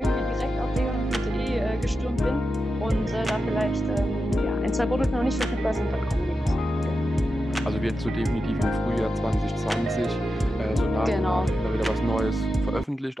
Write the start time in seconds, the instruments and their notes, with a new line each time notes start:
Already playing: clean electric guitar C#4 F4, string section F4
0.02 analog synth bass G#1, string section C3 G#3 A#3, tine electric piano G#3 D#4 F4, kick, closed hi-hat
0.07 tine electric piano A#4 C5 G5
0.40 closed hi-hat
0.76 clean electric guitar C4 D#4, kick, closed hi-hat
1.11 clean electric guitar F4, clap, closed hi-hat
1.30 clean electric guitar F4 G#4
1.47 analog synth bass A#1, closed hi-hat
1.82 analog synth bass C2, kick, closed hi-hat
2.17 analog synth bass C#2, tine electric piano C#3 G#3 D#4, string section C#3 F3 A#3 D#4, kick, closed hi-hat
2.22 tine electric piano F4 A#4
2.54 closed hi-hat
2.90 analog synth bass A#1, clean electric guitar G#4 C5, kick, closed hi-hat
3.07 clean electric guitar G4 A#4
3.25 clean electric guitar F4 G#4, clap, closed hi-hat
3.44 clean electric guitar C4 D#4
3.61 analog synth bass G#1, closed hi-hat
3.97 analog synth bass G#1, kick, closed hi-hat
4.31 analog synth bass A#1, tine electric piano A#2 G#3 C4, string section C3 G#3 D#4, kick, closed hi-hat
4.36 tine electric piano D4 A#4
4.42 tine electric piano D#4
4.68 closed hi-hat
5.04 kick, closed hi-hat
5.22 clean electric guitar C4 D#4
5.39 clean electric guitar F4, clap, closed hi-hat
5.58 clean electric guitar D#4 G4
5.75 analog synth bass C2, clean electric guitar F4 G#4, closed hi-hat
5.93 clean electric guitar G4 A#4
6.11 analog synth bass C#2, kick, closed hi-hat
6.45 analog synth bass D#2, tine electric piano D#3 A#3 C#4, string section F3 C#4, kick, closed hi-hat
6.50 tine electric piano F4 G4
6.58 tine electric piano G#4
6.83 closed hi-hat
7.18 analog synth bass C2, kick, closed hi-hat
7.54 clap, closed hi-hat
7.90 analog synth bass A#1, closed hi-hat
8.08 clean electric guitar D#4 G4
8.25 analog synth bass G1, clean electric guitar F4 G#4, kick, closed hi-hat
8.43 clean electric guitar C#4 F4
8.59 analog synth bass G#1, string section C3 G#3 A#3 F4, tine electric piano G#3 D#4 F4, kick, closed hi-hat
8.63 tine electric piano A#4 C5 G5
8.97 closed hi-hat
9.33 kick, closed hi-hat
9.68 clap, closed hi-hat
9.86 clean electric guitar C5 D#5
10.04 analog synth bass A#1, clean electric guitar G#4 C5, closed hi-hat
10.22 clean electric guitar F4 G#4
10.40 analog synth bass C2, kick, closed hi-hat
10.73 analog synth bass C#2, tine electric piano C#3 G#3 D#4, string section C#3 F3 D#4, kick, closed hi-hat
10.78 tine electric piano F4 A#4
11.12 closed hi-hat
11.47 analog synth bass A#1, clean electric guitar G#4 C5, kick, closed hi-hat
11.64 clean electric guitar G4 A#4
11.82 clean electric guitar F4 G#4, clap, closed hi-hat
11.99 clean electric guitar C4 D#4
12.19 analog synth bass G#1, closed hi-hat
12.54 analog synth bass G#1, kick, closed hi-hat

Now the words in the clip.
irgendwie direkt auf degalon.de äh, gestürmt bin und äh, da vielleicht ähm, ja, ein, zwei Produkte noch nicht verfügbar sind, dann kommen die noch. Genau. Also wird so definitiv im Frühjahr 2020 äh, so nach Genau. und nach immer wieder was Neues veröffentlicht,